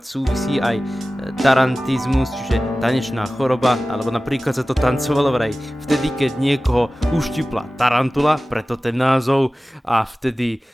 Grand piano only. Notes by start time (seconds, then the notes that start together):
0.25 G1 G2 B3 F#4 G4 A4 D5
1.37 B3 F#4 G4 A4 E5
1.77 A5 D6
1.96 F#5 B5
2.14 E5 A5
2.32 D5 G5
2.49 A1 A2 A#3 E4 G4 A4 C#5
3.62 A#3 E4 G4 A4 E5
4.76 D2 D3 C4 D4 G4 A4 D5
5.88 C4 D4 G4 A4 D5
7.01 G1 G2 A#3 D4 F#4 G4 D5
7.08 B3
8.16 B3 D4 F#4 G4 A4
8.55 A5 D6
8.75 F#5 B5
8.92 D5 G5
9.12 B4 F#5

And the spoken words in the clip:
súvisí aj e, tarantizmus, čiže tanečná choroba, alebo napríklad sa to tancovalo vraj vtedy, keď niekoho uštipla tarantula, preto ten názov, a vtedy,